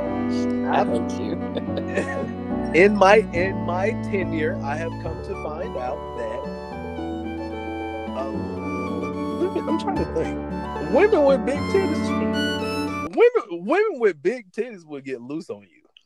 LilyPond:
<<
  \new Staff \with { instrumentName = "Violin" } { \time 6/8 \key d \major \tempo 4. = 74 g'8 e'8 d'2 | fis'4. fis'4. | a'4. e''8 cis''16 d''16 b''16 a''16~ | a''8 d'''8 b''16 cis'''16 b''4 a''8 |
g''8 fis''8 g''16 a''16 g''4 b''16 a''16~ | a''8 d'''8 cis'''16 d'''16 cis'''4 b''8 | a''8 g''8 a''16 b''16 a''4 r8 | \key d \mixolydian c'''4 d'''8 fis'''8 e'''8 d'''8 | }
  \new Staff \with { instrumentName = "Grand piano" } { \time 6/8 \key d \major <g, b e' g'>4. <fis, d' fis' a'>4. | <fis, e' fis' cis''>4. <b,, d' fis' d''>4. | <a,, d' fis' d''>4. <a,, cis' e' e''>4. | d,16 a'16 fis'16 a16 fis'16 d''16 a'16 fis'16 a'16 d''16 a'16 fis'16 |
e,16 a'16 e'16 a16 e'16 cis''16 a'16 e'16 a'16 cis''16 a'16 e'16 | fis,16 a'16 d'16 a16 d'16 a'16 d'16 a16 a'16 d'16 a'16 d'16 | d,16 a'16 d'16 a16 d'16 fis'16 a'16 d'16 a'16 fis'16 a'16 d'16 | \key d \mixolydian fis,16 a'16 d'16 a16 d'16 a'16 d'16 a16 a'16 d'16 a'16 d'16 | }
  \new Staff \with { instrumentName = "Cello" } { \time 6/8 \key d \major b2~ b8 b16 bes16~ | bes8 cis'8 bes16 b16 a8 g8 fis8 | a2~ a8 r8 | r4 fis8 r4 fis8 |
r4 a8 r4 a8 | r4 a8 r4 a8 | r4 fis8 r4 fis8 | \key d \mixolydian a2. | }
>>